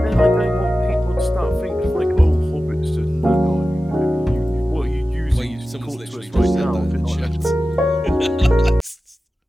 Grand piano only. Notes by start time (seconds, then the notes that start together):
Already playing: D#3 A#3 C#4 D#4 F4 F#4 A#4 C#5 F5
0.19 F#4 A#4 D#5
0.64 F5
0.90 D#5
1.17 C#5
1.42 A#4
1.69 G#4
1.95 F#4
3.23 F#3 A#3 C#4 F5
3.91 C#4 D#4 F#4
6.33 F#3 A#3 C#4
6.38 F4
7.45 A#4
7.78 C#5
8.06 C#4 D#4 F#4
8.51 A#4